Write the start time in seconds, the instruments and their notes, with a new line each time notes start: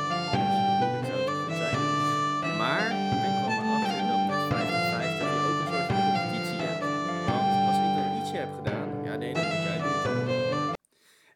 Already playing: harmonium G2 D3, harp B4 D5 E5, fiddle D5
0.09 viola da gamba F3, harp F5, fiddle F5
0.27 harp A5
0.32 viola da gamba G3, harp G5, fiddle G5, frame drum
0.57 frame drum
0.80 viola da gamba B2, harp B4, fiddle B4, frame drum
1.01 viola da gamba C3, harp C5, fiddle C5, frame drum
1.26 viola da gamba D3, harp D5, fiddle D5
1.48 viola da gamba E3, harp E5, fiddle E5
1.71 viola da gamba D3, fiddle D5, harp D5, frame drum
2.43 viola da gamba E3, fiddle E5, harp E5, frame drum
2.77 viola da gamba F3, fiddle F5
2.88 viola da gamba G3, harp G5, fiddle G5
3.12 harmonium G2 D3, frame drum
3.23 viola da gamba G3, harp G5
3.36 frame drum
3.47 viola da gamba A3, harp A5, fiddle A5
3.59 viola da gamba A3, fiddle A5, frame drum
3.82 viola da gamba G3, harp G5, fiddle G5, frame drum
3.90 fiddle F5
3.96 viola da gamba G3, harp G5, fiddle G5
4.05 viola da gamba A3
4.11 viola da gamba G3
4.29 viola da gamba D3, harp D5, fiddle D5
4.51 viola da gamba F3, harp F5, fiddle F5, frame drum
4.60 fiddle E5
4.65 viola da gamba F3, harp F5, fiddle F5
4.74 frame drum
4.97 viola da gamba E3, harp E5, frame drum
5.01 fiddle E5
5.21 viola da gamba D3, harp D5, fiddle D5, frame drum
5.61 harp G5
5.67 viola da gamba F3, harp F5
5.71 fiddle F5
5.90 viola da gamba G3, harp G5, fiddle G5, frame drum
6.13 viola da gamba F3, harp F5, fiddle F5, frame drum
6.37 frame drum
6.59 viola da gamba E3, fiddle E5, harp E5, frame drum
6.81 viola da gamba D3, fiddle D5, harp D5
7.05 viola da gamba F3, harp F5
7.27 viola da gamba G3, fiddle G5, harp G5, frame drum
7.75 frame drum
7.98 frame drum
8.67 harmonium G2 D3, frame drum
9.35 viola da gamba E3, fiddle E5, harp E5, frame drum
9.43 fiddle F5
9.49 viola da gamba E3, harp E5, fiddle E5
9.81 viola da gamba D3, fiddle D5, harp D5
10.05 viola da gamba B2, harp B4, fiddle B4, frame drum
10.28 fiddle C5, harp C5
10.50 viola da gamba D3, fiddle D5
10.69 harp F5